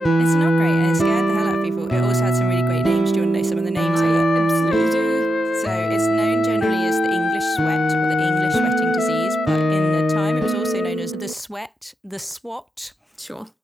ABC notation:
X:1
M:4/4
L:1/8
Q:1/4=64
K:Em
V:1 name="Oboe"
B2 d z e3 z | d2 c2 e2 g2 | f3 e ^d3 z |]
V:2 name="Nylon-string guitar"
E,2 [G,E]2 B,,2 [G,E]2 | E,2 [A,E]2 A,,2 [A,E]2 | ^D,2 [A,B,]2 D,2 [A,B,]2 |]